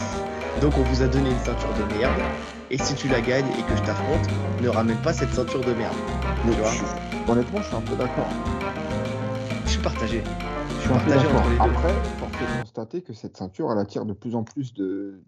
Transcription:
Already playing: trombone section D#3 G3
0.11 upright bass D#2, grand piano G3 G4 G5, high conga, short guiro
0.26 trombone section B2 D#3, high conga, high timbale, long guiro
0.41 trombone section A#2 C#3, grand piano B3 B4 D#5, high conga, high timbale, claves
0.56 upright bass C2, grand piano B3 B4 D#5, high conga, low timbale, short guiro
0.71 trombone section C3 D#3, grand piano G3 G4 G5, high timbale, short guiro
0.86 high conga, high timbale, long guiro, claves
1.01 grand piano A#3 A#4 C5, high conga
1.15 trombone section D3 F3, grand piano G3 G4 G5, high conga, high timbale, low timbale, short guiro
1.30 upright bass A1, grand piano C#4 C#5 E5, high conga, short guiro
1.45 trombone section E3 G3, high conga, high timbale, long guiro, claves
1.60 grand piano C#4 C#5 E5, high conga, high timbale
1.74 upright bass D2, trombone section E3 G3, high conga, high timbale, low timbale, short guiro
1.90 trombone section E3 G3, grand piano G#3 G#4 G#5, high conga, high timbale, short guiro, claves
2.04 upright bass D2, trombone section C3 D3 F3, grand piano G#4 C5 D5, high conga, high timbale, long guiro, claves
2.19 upright bass D2, trombone section C3 D3 F3, grand piano G#4 C5 D5, high conga, high timbale, long guiro, claves
2.79 upright bass G1, trombone section D3 F3 G3, grand piano G4 B4 D5, high conga, high timbale, long guiro, claves
3.09 upright bass G1, trombone section D3 F3 G3, grand piano G4 B4 D5, high conga, high timbale, long guiro, claves
3.24 trombone section C3 D#3, high conga, high timbale, long guiro, claves
3.39 grand piano G3 G4 G5, high conga
3.54 trombone section C3 F3, high conga, high timbale, low timbale, short guiro
3.69 upright bass G2, grand piano D#3 D#4 D#5, high conga, short guiro
3.84 trombone section D#3 G3, high conga, low conga, high timbale, long guiro, claves
3.99 trombone section C3 D#3, grand piano G3 G4 G5, high conga, low conga, high timbale
4.13 upright bass G2, grand piano D#3 D#4 D#5, high conga, high timbale, low timbale, short guiro
4.28 trombone section A#2 C#3, high conga, high timbale, short guiro, claves
4.43 grand piano F3 F4 F5, high conga, long guiro
4.58 high conga, high timbale
4.73 grand piano A#3 A#4 A#5, high conga, high timbale, low timbale, short guiro, claves
4.87 upright bass C2, grand piano A#3 A#4 A#5, high conga, short guiro
5.03 high conga, high timbale, long guiro
5.17 grand piano E4 E5 E6, high conga, high timbale, claves
5.32 upright bass F2, high conga, low timbale, short guiro
5.47 grand piano C4 C5 C6, high timbale, short guiro
5.62 trombone section C3 D#3, high conga, high timbale, long guiro, claves
5.78 grand piano G#3 G#4 G#5
5.92 trombone section C3 F3, high conga, high timbale, low timbale, short guiro
6.07 upright bass C2, grand piano F3 F4 F5, high conga, short guiro
6.22 trombone section D#3 G3, high conga, low conga, high timbale, long guiro, claves
6.37 trombone section D3 F3, grand piano G#3 G#4 G#5, high conga, high timbale
6.51 upright bass A#1, grand piano F3 F4 F5, high conga, high timbale, low timbale, short guiro
6.67 trombone section C#3 F3, high conga, high timbale, short guiro, claves
6.82 grand piano F3 F4 F5, high conga, long guiro
6.97 high conga, high timbale
7.12 grand piano G#3 G#4 G#5, high conga, high timbale, low timbale, short guiro, claves
7.26 upright bass D#2, grand piano A#3 A#4 A#5, high conga, short guiro
7.41 high conga, high timbale, long guiro
7.57 grand piano D#4 D#5 D#6, high conga, high timbale, claves
7.71 upright bass G#1, high conga, low timbale, short guiro
7.86 grand piano G3 G4 G5, high conga, high timbale, short guiro
8.01 trombone section C3 D#3, high conga, high timbale, long guiro, claves
8.16 grand piano D#3 D#4 D#5, high conga
8.31 trombone section C3 F3, high conga, high timbale, low timbale, short guiro
8.45 upright bass D#2, grand piano C3 C4 C5, high conga, short guiro
8.60 trombone section D#3 G3, high conga, low conga, high timbale, long guiro, claves
8.76 trombone section C3 D#3, grand piano D#3 D#4 D#5, high conga, high timbale
8.90 upright bass A1, grand piano C3 C4 C5, high conga, high timbale, low timbale, short guiro
9.05 trombone section A2 C3, high conga, high timbale, short guiro, claves
9.20 grand piano C3 C4 C5, high conga, long guiro
9.35 high conga, high timbale
9.50 grand piano D#3 D#4 D#5, high conga, high timbale, low timbale, short guiro, claves
9.64 upright bass D2, grand piano A3 A4 A5, high conga, short guiro
9.80 high conga, high timbale, long guiro
9.95 grand piano C4 C5 C6, high conga, high timbale, claves
10.09 upright bass G1, high conga, low timbale, short guiro
10.25 grand piano F3 F4 F5, high timbale, short guiro
10.40 trombone section A#2 D3, high conga, high timbale, long guiro, claves
10.55 grand piano D3 D4 D5, high conga
10.70 trombone section D3 F3, high conga, high timbale, low timbale, short guiro
10.84 upright bass G2, grand piano A#2 A#3 A#4, high conga, short guiro
10.99 trombone section D3 G3, high conga, low conga, high timbale, long guiro, claves
11.14 grand piano D3 D4 D5, high conga, high timbale
11.29 upright bass C#2, grand piano A#2 A#3 A#4, trombone section D3 F3, high conga, high timbale, low timbale, short guiro
11.44 high conga, high timbale, short guiro, claves
11.59 grand piano B2 B3 B4, trombone section B2 D#3, high conga, long guiro
11.74 trombone section C#3 F3, high conga, high timbale
11.89 grand piano F3 F4 F5, high conga, high timbale, low timbale, short guiro, claves
12.03 upright bass F2, grand piano G#3 G#4 G#5, high conga, short guiro
12.19 high conga, high timbale, long guiro
12.33 trombone section B2 D#3, grand piano B3 B4 B5, high conga, high timbale, claves
12.47 upright bass C2, high conga, low timbale, short guiro

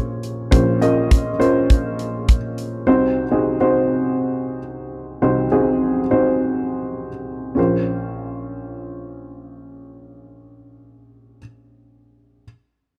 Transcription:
Already playing: upright piano A#1 A#2 C#4 F4 A#4 C5 C#5
0.23 closed hi-hat
0.51 upright piano A#1 A#2 C#4 F4 A#4 C5, kick, closed hi-hat
0.81 upright piano C#4 F4 A#4 D#5, closed hi-hat
1.11 kick, closed hi-hat
1.39 upright piano C#4 F4 A#4 C5, closed hi-hat
1.70 kick, closed hi-hat
1.99 closed hi-hat
2.28 kick, closed hi-hat
2.58 closed hi-hat
2.87 upright piano C2 C3 C4 D#4 F#4 C5
3.31 upright piano C4 D#4 F#4 G#4
3.60 upright piano C4 D#4 F#4 C5
5.22 upright piano C2 C3 C4 D#4 F#4 C5
5.52 upright piano C4 D#4 F#4 G#4
6.11 upright piano C4 D#4 F#4 C5
7.55 upright piano A#1 C#4 F4 A#4 C5

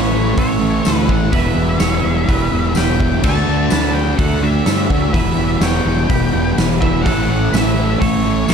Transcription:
Already playing: fingered electric bass A1, overdriven electric guitar A2 E3 A3 C#4 E4, clean electric guitar B4, lead electric guitar C#5
0.11 overdriven electric guitar A2 E3 A3
0.34 fingered electric bass A1, overdriven electric guitar A2 E3 A3, clean electric guitar A4, kick, open hi-hat
0.39 distorted electric guitar A3, lead electric guitar C#5
0.58 overdriven electric guitar A2 E3 A3
0.82 overdriven electric guitar A2 E3 A3, clean electric guitar A4, open hi-hat, tambourine
0.87 fingered electric bass D2, distorted electric guitar A3, snare
0.93 lead electric guitar B4
1.06 fingered electric bass A1, overdriven electric guitar A2 E3 A3 C#4 E4, lead electric guitar F#5, kick
1.11 overdriven electric guitar A2
1.31 fingered electric bass E1, overdriven electric guitar E2 B2 E3 G3 B3 E4, clean electric guitar B4, lead electric guitar E5, kick, open hi-hat
1.54 fingered electric bass E1, overdriven electric guitar E2 B2 E3
1.79 fingered electric bass E1, overdriven electric guitar E2 B2 E3, clean electric guitar C#5, snare, open hi-hat, tambourine
2.00 overdriven electric guitar E2 B2 E3
2.05 fingered electric bass E1
2.24 overdriven electric guitar E2 B2 E3, clean electric guitar B4
2.29 fingered electric bass E1, kick, open hi-hat
2.51 fingered electric bass E1, overdriven electric guitar E2 B2 E3
2.73 overdriven electric guitar E2 B2 E3, clean electric guitar B4, lead electric guitar G5, tambourine
2.77 fingered electric bass E1, snare, open hi-hat
2.97 overdriven electric guitar E2 B2 E3 B3 E4, kick
3.01 overdriven electric guitar E2 B2 E3 G3
3.22 fingered electric bass D2, overdriven electric guitar D3 A3 D4, clean electric guitar A4, lead electric guitar A5, kick, crash
3.26 overdriven electric guitar D4 F#4
3.45 fingered electric bass D2, overdriven electric guitar D3 A3 D4
3.68 fingered electric bass D2, overdriven electric guitar D3 A3 D4, clean electric guitar B4, lead electric guitar A5, snare, open hi-hat, tambourine
3.92 overdriven electric guitar D3 A3 D4, lead electric guitar G5
4.16 fingered electric bass D2, overdriven electric guitar D3 A3 D4, clean electric guitar A4, lead electric guitar F#5, kick, open hi-hat
4.42 overdriven electric guitar D3 A3 D4, lead electric guitar E5
4.65 fingered electric bass G2, overdriven electric guitar D3 A3 D4, clean electric guitar A4, snare, open hi-hat, tambourine
4.89 fingered electric bass D2, overdriven electric guitar D3 A3 D4 F#4, kick
5.11 fingered electric bass E1, overdriven electric guitar E2 B2 E3 G3 B3, clean electric guitar B4, lead electric guitar E5, kick, open hi-hat
5.16 overdriven electric guitar E4
5.35 fingered electric bass E1, overdriven electric guitar E2 B2 E3
5.61 fingered electric bass E1, overdriven electric guitar E2 B2 E3, clean electric guitar C#5, lead electric guitar G5, snare, open hi-hat, tambourine
5.83 fingered electric bass E1, overdriven electric guitar E2 B2 E3
6.09 fingered electric bass E1, overdriven electric guitar E2 B2 E3, clean electric guitar B4, kick, open hi-hat
6.32 fingered electric bass E1, overdriven electric guitar E2 B2 E3
6.55 fingered electric bass E1, overdriven electric guitar E2 B2 E3, clean electric guitar B4, snare, open hi-hat, tambourine
6.79 overdriven electric guitar E2 B2 E3 G3 B3 E4, lead electric guitar E5, kick
6.84 overdriven electric guitar E2 B2 E3
7.02 fingered electric bass A1, overdriven electric guitar A2 E3, clean electric guitar A4, lead electric guitar F#5
7.06 overdriven electric guitar A2 E3 A3 C#4 E4, kick, open hi-hat
7.29 fingered electric bass A1, overdriven electric guitar A2 E3 A3, lead electric guitar F#5
7.52 fingered electric bass A1, overdriven electric guitar A2 E3 A3, clean electric guitar B4, lead electric guitar E5, snare, open hi-hat, tambourine
7.76 overdriven electric guitar A2 E3 A3
7.99 fingered electric bass A1, overdriven electric guitar A2 E3 A3, clean electric guitar A4, lead electric guitar C#5, kick, open hi-hat
8.25 overdriven electric guitar A2 E3 A3
8.48 fingered electric bass D2, overdriven electric guitar A2 E3 A3, clean electric guitar A4, snare, open hi-hat, tambourine

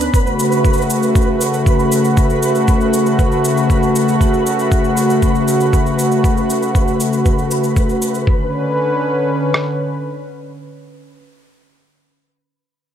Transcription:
Already playing: synth texture B4 B5
0.01 closed hi-hat, cabasa
0.14 analog synth pad C#3 A3 F#4, kick, cabasa
0.27 cabasa
0.39 cabasa
0.52 cabasa
0.65 kick, cabasa
0.73 cabasa
0.77 cabasa
0.82 cabasa
0.90 cabasa
1.03 cabasa
1.15 kick, cabasa
1.22 cabasa
1.41 cabasa
1.54 cabasa
1.66 kick, cabasa
1.79 cabasa
1.92 cabasa
2.05 cabasa
2.17 kick, cabasa
2.30 cabasa
2.43 cabasa
2.55 cabasa
2.68 kick, cabasa
2.81 cabasa
2.94 cabasa
3.06 cabasa
3.19 kick, cabasa
3.32 cabasa
3.45 cabasa
3.57 cabasa
3.70 kick, cabasa
3.83 cabasa
3.96 cabasa
4.08 cabasa
4.21 kick, cabasa
4.34 cabasa
4.47 cabasa
4.59 cabasa
4.72 kick, cabasa
4.84 cabasa
4.97 cabasa
5.10 cabasa
5.22 kick, cabasa
5.35 cabasa
5.48 cabasa
5.61 cabasa
5.73 kick, cabasa
5.86 cabasa
5.99 cabasa
6.12 cabasa
6.24 kick, cabasa
6.37 cabasa
6.50 cabasa
6.63 cabasa
6.75 kick, cabasa
6.88 cabasa
7.00 cabasa
7.13 cabasa
7.26 kick, cabasa
7.39 cabasa
7.51 cabasa
7.64 cabasa
7.76 kick, cabasa
7.89 cabasa
8.02 cabasa
8.15 cabasa
8.26 analog synth pad D3 C#4 B4, kick
9.54 cross-stick

